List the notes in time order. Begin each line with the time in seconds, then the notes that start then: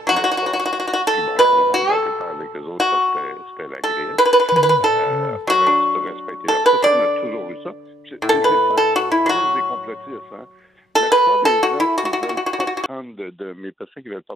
Already playing: B2
0.07 F#3 F#4
0.16 F#4
0.24 F#4
0.31 F#4
0.37 F#4
0.46 F#4
0.53 F#4
0.60 F#4
0.66 F#4
0.73 F#4
0.80 F#4
0.87 F#4
0.93 F#4
1.07 A4
1.39 B2 B4
1.74 F#4
1.95 A4
2.80 F#4
3.84 A4
4.18 B4
4.25 B4
4.33 B4
4.40 B4
4.49 B4
4.56 B4
4.63 B4
4.69 B4
4.84 A4
5.47 F#3 F#4
5.67 D4
6.48 A4
6.66 B4
6.82 D3 D5
8.22 A2
8.29 A4
8.44 B4
8.77 A4
8.96 F#4
9.12 E4
9.26 F#3 F#4
10.95 A4
11.12 B4
11.45 A4
11.63 F#4
11.80 E4
11.98 F#4
12.05 F#4
12.13 F#4
12.23 F#4
12.29 F#4
12.37 F#4
12.46 F#4
12.53 F#4
12.60 F#4
12.67 F#4
12.77 F#4